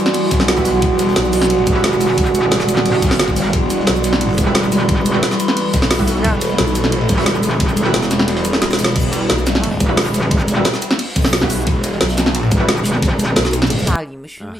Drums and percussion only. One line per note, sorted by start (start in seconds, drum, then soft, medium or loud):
0.06 snare soft
0.06 ride soft
0.14 closed hi-hat loud
0.14 open hi-hat medium
0.31 kick loud
0.31 snare loud
0.31 closed hi-hat medium
0.31 ride medium
0.31 cabasa medium
0.40 snare soft
0.40 ride soft
0.48 snare loud
0.48 closed hi-hat medium
0.48 ride medium
0.57 kick medium
0.57 cabasa soft
0.65 snare medium
0.65 open hi-hat medium
0.65 ride medium
0.65 cabasa medium
0.74 snare soft
0.82 kick loud
0.82 closed hi-hat medium
0.82 ride medium
0.99 snare soft
0.99 closed hi-hat medium
0.99 ride medium
0.99 cabasa medium
1.07 snare soft
1.16 snare loud
1.16 closed hi-hat medium
1.16 ride medium
1.25 cabasa soft
1.33 snare medium
1.33 closed hi-hat medium
1.33 ride medium
1.33 cabasa medium
1.42 snare soft
1.50 closed hi-hat medium
1.50 ride medium
1.58 ride soft
1.67 kick loud
1.67 closed hi-hat medium
1.67 ride medium
1.67 cabasa medium
1.84 snare loud
1.84 closed hi-hat medium
1.84 ride loud
1.92 cabasa soft
2.00 snare soft
2.00 open hi-hat medium
2.00 ride medium
2.00 cabasa medium
2.10 ride soft
2.18 kick loud
2.18 closed hi-hat medium
2.18 ride medium
2.26 cabasa soft
2.35 closed hi-hat medium
2.35 ride medium
2.35 cabasa medium
2.51 snare loud
2.51 closed hi-hat medium
2.51 ride loud
2.60 snare soft
2.60 cabasa soft
2.69 closed hi-hat medium
2.69 ride medium
2.69 cabasa medium
2.77 snare soft
2.77 ride soft
2.85 closed hi-hat medium
2.85 open hi-hat medium
3.02 kick loud
3.02 snare loud
3.02 closed hi-hat medium
3.02 ride medium
3.02 cabasa medium
3.10 snare soft
3.10 ride soft
3.19 snare loud
3.19 closed hi-hat medium
3.19 ride medium
3.28 kick medium
3.28 cabasa soft
3.36 snare medium
3.36 open hi-hat medium
3.36 ride medium
3.36 cabasa medium
3.45 snare soft
3.53 kick loud
3.53 closed hi-hat medium
3.53 ride medium
3.70 snare soft
3.70 closed hi-hat medium
3.70 ride medium
3.70 cabasa medium
3.79 snare soft
3.87 snare loud
3.87 closed hi-hat medium
3.87 ride medium
3.96 cabasa soft
4.04 snare medium
4.04 closed hi-hat medium
4.04 ride medium
4.04 cabasa medium
4.13 snare soft
4.21 closed hi-hat medium
4.21 ride medium
4.29 ride soft
4.38 kick loud
4.38 closed hi-hat medium
4.38 ride medium
4.38 cabasa medium
4.55 snare loud
4.55 closed hi-hat medium
4.55 ride medium
4.63 cabasa soft
4.72 snare soft
4.72 open hi-hat medium
4.72 ride medium
4.72 cabasa medium
4.81 ride soft
4.88 kick loud
4.88 closed hi-hat medium
4.88 ride medium
5.06 closed hi-hat medium
5.06 ride medium
5.06 cabasa medium
5.23 snare loud
5.23 closed hi-hat medium
5.23 ride medium
5.31 snare soft
5.31 cabasa soft
5.40 closed hi-hat medium
5.40 ride medium
5.40 cabasa medium
5.48 snare soft
5.48 ride medium
5.57 closed hi-hat medium
5.57 open hi-hat medium
5.73 kick loud
5.73 snare loud
5.73 closed hi-hat medium
5.73 ride medium
5.73 cabasa medium
5.82 snare soft
5.82 ride soft
5.91 snare loud
5.91 closed hi-hat loud
5.91 ride medium
5.99 kick medium
5.99 cabasa soft
6.07 snare medium
6.07 open hi-hat medium
6.07 ride medium
6.07 cabasa medium
6.16 snare soft
6.24 kick loud
6.24 closed hi-hat medium
6.24 ride medium
6.41 snare soft
6.41 closed hi-hat medium
6.41 ride medium
6.41 cabasa medium
6.50 snare soft
6.58 snare loud
6.58 closed hi-hat loud
6.58 ride medium
6.67 cabasa soft
6.75 snare medium
6.75 closed hi-hat medium
6.75 ride medium
6.75 cabasa medium
6.84 snare soft
6.92 closed hi-hat loud
6.92 ride medium
7.01 ride soft
7.09 kick loud
7.09 snare medium
7.09 closed hi-hat medium
7.09 ride medium
7.09 cabasa medium
7.18 snare medium
7.18 ride medium
7.21 snare loud
7.21 ride medium
7.26 snare loud
7.26 closed hi-hat medium
7.26 ride loud
7.35 cabasa soft
7.43 open hi-hat medium
7.43 ride medium
7.43 cabasa medium
7.51 ride medium
7.60 kick loud
7.60 closed hi-hat loud
7.60 ride medium
7.69 cabasa soft
7.77 closed hi-hat medium
7.77 ride medium
7.77 cabasa medium
7.94 snare loud
7.94 closed hi-hat loud
7.94 ride medium
8.03 snare soft
8.03 cabasa soft
8.11 snare soft
8.11 closed hi-hat medium
8.11 ride medium
8.11 cabasa medium
8.19 snare soft
8.19 ride soft
8.28 snare loud
8.28 closed hi-hat loud
8.28 ride medium
8.36 snare loud
8.36 ride medium
8.45 closed hi-hat medium
8.45 ride medium
8.45 cabasa medium
8.53 snare soft
8.62 snare medium
8.62 snare loud
8.62 closed hi-hat loud
8.62 ride medium
8.70 snare medium
8.70 ride medium
8.70 cabasa soft
8.79 snare medium
8.79 open hi-hat medium
8.79 ride medium
8.79 cabasa medium
8.84 snare loud
8.87 snare loud
8.87 ride medium
8.96 kick loud
8.96 closed hi-hat loud
8.96 crash loud
8.96 ride medium
9.12 snare soft
9.12 closed hi-hat medium
9.12 ride medium
9.12 cabasa medium
9.21 snare soft
9.29 snare loud
9.29 closed hi-hat loud
9.29 ride medium
9.38 cabasa soft
9.46 snare medium
9.46 snare soft
9.46 closed hi-hat medium
9.46 ride medium
9.46 cabasa medium
9.55 snare soft
9.55 snare medium
9.63 closed hi-hat loud
9.63 ride medium
9.72 ride soft
9.80 kick loud
9.80 closed hi-hat medium
9.80 ride medium
9.80 cabasa medium
9.97 snare loud
9.97 closed hi-hat loud
9.97 ride loud
10.06 cabasa soft
10.14 snare soft
10.14 open hi-hat medium
10.14 ride medium
10.14 cabasa medium
10.23 ride medium
10.31 kick loud
10.31 closed hi-hat medium
10.31 ride medium
10.48 closed hi-hat medium
10.48 ride medium
10.48 cabasa medium
10.65 snare loud
10.65 closed hi-hat medium
10.65 ride loud
10.74 snare soft
10.74 cabasa soft
10.82 closed hi-hat medium
10.82 ride medium
10.82 cabasa medium
10.91 snare soft
10.91 ride soft
10.99 closed hi-hat medium
10.99 open hi-hat medium
11.16 kick loud
11.16 closed hi-hat medium
11.16 ride medium
11.16 cabasa medium
11.24 snare soft
11.24 ride soft
11.33 snare loud
11.33 closed hi-hat medium
11.33 ride medium
11.41 kick medium
11.41 snare medium
11.41 cabasa soft
11.50 snare medium
11.50 open hi-hat medium
11.50 ride medium
11.50 cabasa medium
11.58 snare soft
11.67 kick loud
11.67 closed hi-hat medium
11.67 ride medium
11.84 snare soft
11.84 closed hi-hat medium
11.84 ride medium
11.84 cabasa medium
11.92 snare soft
12.01 snare loud
12.01 closed hi-hat medium
12.01 ride medium
12.09 cabasa soft
12.17 snare medium
12.17 snare soft
12.17 closed hi-hat medium
12.17 ride medium
12.17 cabasa medium
12.26 snare soft
12.35 closed hi-hat medium
12.35 ride medium
12.43 ride soft
12.51 kick loud
12.51 closed hi-hat medium
12.51 ride medium
12.51 cabasa medium
12.68 snare loud
12.68 closed hi-hat medium
12.68 ride medium
12.77 cabasa soft
12.86 snare soft
12.86 open hi-hat medium
12.86 ride medium
12.86 cabasa medium
12.95 ride soft
13.02 kick loud
13.02 closed hi-hat medium
13.02 ride medium
13.19 closed hi-hat medium
13.19 ride medium
13.19 cabasa medium
13.36 snare loud
13.36 closed hi-hat medium
13.36 ride medium
13.45 snare soft
13.45 cabasa soft
13.53 closed hi-hat medium
13.53 ride medium
13.53 cabasa medium
13.62 snare soft
13.62 ride soft
13.70 closed hi-hat medium
13.70 open hi-hat medium
13.79 cabasa soft
13.87 kick loud
13.87 closed hi-hat medium
13.87 ride medium
13.87 cabasa medium